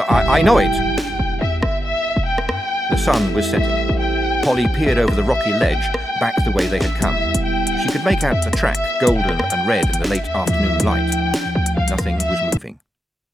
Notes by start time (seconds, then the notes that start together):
0.09 E1 G3 B3 E4 E5, impact
0.14 G4
0.33 E2
0.44 E1
0.55 G5
0.76 D1
0.98 snare
1.19 E1
1.41 E2 E5
1.62 G1 E5, cross-stick
1.84 E5
2.16 E1
2.27 G5
2.38 cross-stick
2.49 G2, cross-stick
2.90 G1 G3 B3 E4 A4
3.14 E5, snare
3.35 E2 E5
3.54 A1 A3 C4 E4 E5
3.59 G4
3.89 A1
4.00 G5
4.43 C3, snare
4.54 A1
4.65 A1
4.86 G1 E5
5.08 A1 E5, cross-stick
5.29 E5
5.62 A1
5.73 G5
5.83 G1
5.94 A1, cross-stick
6.37 A1
6.59 E5, snare
6.80 A1 E5, snare
6.99 E1 G3 B3 E4 E5, closed hi-hat
7.05 G4
7.24 E2
7.34 E1, closed hi-hat
7.45 G5
7.67 D1, closed hi-hat
7.88 snare, closed hi-hat
8.10 E1
8.21 closed hi-hat
8.31 E2 E5
8.42 closed hi-hat
8.53 G1 E5, cross-stick, closed hi-hat
8.75 E5, closed hi-hat
9.07 E1, closed hi-hat
9.18 G5
9.29 cross-stick
9.39 G2, cross-stick
9.50 closed hi-hat
9.83 G1, closed hi-hat
9.93 closed hi-hat
10.04 E5, snare
10.15 closed hi-hat
10.26 E2 E5
10.45 D2 F3 A3 D4 E5, closed hi-hat
10.50 E4
10.80 D2, closed hi-hat
10.90 G5
11.12 closed hi-hat
11.34 F3, snare, closed hi-hat
11.45 D2
11.55 D2
11.66 closed hi-hat
11.77 C2 F5
11.88 closed hi-hat
11.98 D2 F5, cross-stick, closed hi-hat
12.20 E5, closed hi-hat
12.52 D2, closed hi-hat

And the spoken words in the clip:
I, I know it. The sun was setting. Polly peered over the rocky ledge back the way they had come. She could make out the track, golden and red in the late afternoon light. Nothing was moving.